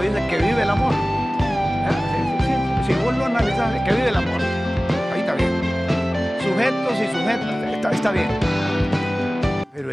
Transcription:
Already playing: fingered electric bass C2, steel-string acoustic guitar E3 G3 C4 G4, overdriven electric guitar E3 G3 C4 G4, electric slide guitar G5
0.16 steel-string acoustic guitar G3 C4 G4, electric slide guitar E5
0.31 electric slide guitar F5
0.39 fingered electric bass G1, steel-string acoustic guitar G2 D3 E3 G3 B3 G4, electric slide guitar G5, kick, open hi-hat
0.67 steel-string acoustic guitar E3 G3 B3 G4
0.77 kick
0.90 steel-string acoustic guitar E3 G3 B3 G4, electric slide guitar A5, snare, open hi-hat
1.13 overdriven electric guitar E3, steel-string acoustic guitar G4
1.18 steel-string acoustic guitar E3 G3 B3
1.40 fingered electric bass G1, steel-string acoustic guitar G2 D3 E3 G3 B3 G4, electric slide guitar G5, kick, open hi-hat
1.64 fingered electric bass G1, overdriven electric guitar E3, steel-string acoustic guitar B3 G4
1.68 steel-string acoustic guitar E3 G3
1.90 steel-string acoustic guitar E3 G3 B3 G4, electric slide guitar A5, snare, open hi-hat
2.16 steel-string acoustic guitar E3 G3 B3 G4
2.39 fingered electric bass C2, steel-string acoustic guitar C3 E3 G3 C4 G4, electric slide guitar G5, kick, open hi-hat
2.65 steel-string acoustic guitar G3 C4 G4
2.77 kick
2.89 steel-string acoustic guitar E3 G3 C4 G4, electric slide guitar E5, snare, open hi-hat
3.14 overdriven electric guitar E3, steel-string acoustic guitar G3 C4 G4
3.39 fingered electric bass C2, steel-string acoustic guitar C3 E3 G3 C4 G4, electric slide guitar G5, kick, open hi-hat
3.64 fingered electric bass C2, overdriven electric guitar E3, steel-string acoustic guitar G3 C4 G4
3.90 steel-string acoustic guitar E3 G3 C4 G4, snare, open hi-hat
4.14 fingered electric bass F2, overdriven electric guitar F3, steel-string acoustic guitar A3 C4 G4, electric slide guitar C5, kick
4.26 electric slide guitar B4
4.39 steel-string acoustic guitar F3 A3 C4 G4, electric slide guitar C5, open hi-hat
4.64 steel-string acoustic guitar A3 C4 G4
4.77 kick
4.89 steel-string acoustic guitar F3 A3 C4 G4, electric slide guitar D5, snare, open hi-hat
5.14 overdriven electric guitar F3, steel-string acoustic guitar A3 C4 G4
5.39 fingered electric bass F2, steel-string acoustic guitar F3 A3 C4 G4, electric slide guitar C5, kick, open hi-hat
5.62 fingered electric bass F2, overdriven electric guitar F3, steel-string acoustic guitar C4 G4, electric slide guitar C5
5.66 steel-string acoustic guitar A3
5.88 steel-string acoustic guitar F3 A3 C4 G4, electric slide guitar E5, snare, open hi-hat
6.15 steel-string acoustic guitar A3 C4 G4, electric slide guitar D5
6.40 steel-string acoustic guitar C3 E3 G3 C4 G4, electric slide guitar C5
6.64 steel-string acoustic guitar G3 C4 G4, electric slide guitar D5
6.88 steel-string acoustic guitar E3 G3 C4 G4, electric slide guitar E5
7.14 overdriven electric guitar E3, steel-string acoustic guitar G3 C4 G4, electric slide guitar F#5
7.41 steel-string acoustic guitar D3 A3 D4 F#4
7.67 overdriven electric guitar D3, steel-string acoustic guitar A3 D4 F#4
7.91 steel-string acoustic guitar D3 A3 D4 F#4, snare
8.16 steel-string acoustic guitar A3 D4 F#4, electric slide guitar B4, mid tom
8.29 electric slide guitar A4, floor tom
8.41 fingered electric bass G2, steel-string acoustic guitar G2 D3 E3 G3 B3 G4, electric slide guitar B4, kick, crash
8.68 steel-string acoustic guitar E3 G3 B3 G4
8.80 kick
8.91 steel-string acoustic guitar E3 G3 B3 G4, electric slide guitar B4, snare, open hi-hat
9.18 steel-string acoustic guitar E3 G3 B3 G4
9.42 steel-string acoustic guitar G2 D3 E3 G3 B3 G4, fingered electric bass G2, electric slide guitar D5, kick, open hi-hat

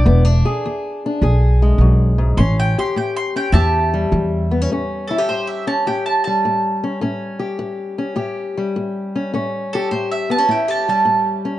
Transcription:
Already playing: mandolin D5
0.06 upright bass E1, steel-string acoustic guitar E2 B3
0.25 steel-string acoustic guitar D4
0.45 steel-string acoustic guitar G#4
0.66 steel-string acoustic guitar E2
1.06 steel-string acoustic guitar D4
1.22 upright bass B1, steel-string acoustic guitar E2 G#4
1.62 steel-string acoustic guitar G#3
1.78 upright bass B1, steel-string acoustic guitar F#2
2.18 steel-string acoustic guitar G#2
2.37 upright bass A1, steel-string acoustic guitar A2 C#4, mandolin C6
2.60 mandolin G5
2.78 steel-string acoustic guitar G4, mandolin C6
2.96 steel-string acoustic guitar A2, mandolin G5
3.16 mandolin C6
3.36 steel-string acoustic guitar C#4, mandolin G5
3.52 upright bass E2, steel-string acoustic guitar A2 G4, mandolin E5 A5
3.94 steel-string acoustic guitar G3
4.12 upright bass E2, steel-string acoustic guitar A2
4.51 steel-string acoustic guitar B3
4.62 steel-string acoustic guitar C#4
4.72 steel-string acoustic guitar A2 C#4
5.08 steel-string acoustic guitar E4, mandolin A4
5.18 steel-string acoustic guitar G4
5.29 steel-string acoustic guitar A2, mandolin C5
5.47 mandolin E5
5.67 steel-string acoustic guitar C#4, mandolin A5
5.87 steel-string acoustic guitar A2 G4, mandolin G5
6.06 mandolin A5
6.24 steel-string acoustic guitar G3, mandolin A5
6.45 steel-string acoustic guitar A2
6.84 steel-string acoustic guitar C#4
7.01 steel-string acoustic guitar A2 C#4
7.39 steel-string acoustic guitar G4
7.59 steel-string acoustic guitar A2
7.98 steel-string acoustic guitar C#4
8.16 steel-string acoustic guitar A2 G4
8.57 steel-string acoustic guitar G3
8.76 steel-string acoustic guitar A2
9.16 steel-string acoustic guitar C#4
9.34 steel-string acoustic guitar A2 C#4
9.73 steel-string acoustic guitar G4, mandolin A4
9.91 steel-string acoustic guitar A2, mandolin C5
10.11 mandolin E5
10.30 steel-string acoustic guitar B3, mandolin A5
10.38 steel-string acoustic guitar C#4
10.49 steel-string acoustic guitar A2 E4, mandolin G5
10.68 steel-string acoustic guitar G4, mandolin A5
10.88 steel-string acoustic guitar G3, mandolin A5
11.05 steel-string acoustic guitar A2
11.45 steel-string acoustic guitar C#4

